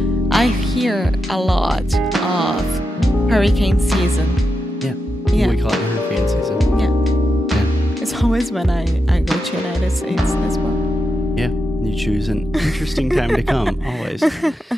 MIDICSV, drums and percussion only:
0, 0, Header, 1, 2, 480
1, 0, Start_track
1, 0, Key_signature, -3, "major"
1, 0, Tempo, 895522
1, 1621, Time_signature, 4, 2, 24, 8
1, 7792, End_track
2, 0, Start_track
2, 0, Title_t, "Drums"
2, 176, Note_on_c, 9, 42, 69
2, 188, Note_on_c, 9, 38, 96
2, 189, Note_on_c, 9, 39, 70
2, 230, Note_off_c, 9, 42, 0
2, 242, Note_off_c, 9, 38, 0
2, 242, Note_off_c, 9, 39, 0
2, 433, Note_on_c, 9, 42, 62
2, 486, Note_off_c, 9, 42, 0
2, 561, Note_on_c, 9, 36, 78
2, 614, Note_off_c, 9, 36, 0
2, 663, Note_on_c, 9, 42, 80
2, 716, Note_off_c, 9, 42, 0
2, 795, Note_on_c, 9, 36, 83
2, 848, Note_off_c, 9, 36, 0
2, 915, Note_on_c, 9, 42, 58
2, 969, Note_off_c, 9, 42, 0
2, 1033, Note_on_c, 9, 36, 76
2, 1086, Note_off_c, 9, 36, 0
2, 1134, Note_on_c, 9, 42, 74
2, 1154, Note_on_c, 9, 38, 100
2, 1154, Note_on_c, 9, 39, 85
2, 1187, Note_off_c, 9, 42, 0
2, 1207, Note_off_c, 9, 38, 0
2, 1208, Note_off_c, 9, 39, 0
2, 1386, Note_on_c, 9, 42, 60
2, 1440, Note_off_c, 9, 42, 0
2, 1620, Note_on_c, 9, 36, 92
2, 1623, Note_on_c, 9, 42, 85
2, 1674, Note_off_c, 9, 36, 0
2, 1676, Note_off_c, 9, 42, 0
2, 1861, Note_on_c, 9, 42, 55
2, 1863, Note_on_c, 9, 36, 92
2, 1915, Note_off_c, 9, 42, 0
2, 1916, Note_off_c, 9, 36, 0
2, 1991, Note_on_c, 9, 36, 84
2, 2045, Note_off_c, 9, 36, 0
2, 2091, Note_on_c, 9, 42, 68
2, 2102, Note_on_c, 9, 38, 93
2, 2103, Note_on_c, 9, 39, 73
2, 2144, Note_off_c, 9, 42, 0
2, 2156, Note_off_c, 9, 38, 0
2, 2157, Note_off_c, 9, 39, 0
2, 2343, Note_on_c, 9, 36, 83
2, 2350, Note_on_c, 9, 42, 55
2, 2397, Note_off_c, 9, 36, 0
2, 2404, Note_off_c, 9, 42, 0
2, 2579, Note_on_c, 9, 42, 80
2, 2633, Note_off_c, 9, 42, 0
2, 2825, Note_on_c, 9, 36, 85
2, 2831, Note_on_c, 9, 42, 60
2, 2879, Note_off_c, 9, 36, 0
2, 2885, Note_off_c, 9, 42, 0
2, 3052, Note_on_c, 9, 42, 81
2, 3072, Note_on_c, 9, 38, 101
2, 3072, Note_on_c, 9, 39, 73
2, 3105, Note_off_c, 9, 42, 0
2, 3125, Note_off_c, 9, 38, 0
2, 3126, Note_off_c, 9, 39, 0
2, 3305, Note_on_c, 9, 42, 57
2, 3358, Note_off_c, 9, 42, 0
2, 3540, Note_on_c, 9, 36, 94
2, 3542, Note_on_c, 9, 42, 75
2, 3593, Note_off_c, 9, 36, 0
2, 3595, Note_off_c, 9, 42, 0
2, 3785, Note_on_c, 9, 42, 59
2, 3839, Note_off_c, 9, 42, 0
2, 4016, Note_on_c, 9, 42, 68
2, 4028, Note_on_c, 9, 38, 83
2, 4028, Note_on_c, 9, 39, 62
2, 4070, Note_off_c, 9, 42, 0
2, 4081, Note_off_c, 9, 38, 0
2, 4082, Note_off_c, 9, 39, 0
2, 4271, Note_on_c, 9, 42, 61
2, 4325, Note_off_c, 9, 42, 0
2, 4400, Note_on_c, 9, 36, 79
2, 4453, Note_off_c, 9, 36, 0
2, 4504, Note_on_c, 9, 42, 73
2, 4557, Note_off_c, 9, 42, 0
2, 4634, Note_on_c, 9, 36, 87
2, 4687, Note_off_c, 9, 36, 0
2, 4753, Note_on_c, 9, 42, 56
2, 4807, Note_off_c, 9, 42, 0
2, 4872, Note_on_c, 9, 36, 75
2, 4926, Note_off_c, 9, 36, 0
2, 4971, Note_on_c, 9, 42, 82
2, 4991, Note_on_c, 9, 38, 98
2, 4992, Note_on_c, 9, 39, 80
2, 5025, Note_off_c, 9, 42, 0
2, 5045, Note_off_c, 9, 38, 0
2, 5045, Note_off_c, 9, 39, 0
2, 5123, Note_on_c, 9, 38, 32
2, 5176, Note_off_c, 9, 38, 0
2, 5225, Note_on_c, 9, 42, 54
2, 5278, Note_off_c, 9, 42, 0
2, 5459, Note_on_c, 9, 39, 72
2, 5461, Note_on_c, 9, 36, 84
2, 5513, Note_off_c, 9, 39, 0
2, 5514, Note_off_c, 9, 36, 0
2, 7792, End_track
0, 0, End_of_file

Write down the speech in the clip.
I hear a lot of hurricane season. Yeah. Yeah. We call it hurricane season. Yeah. Yeah. It's always when I, I go to United States as well. Yeah. You choose an interesting time to come, always.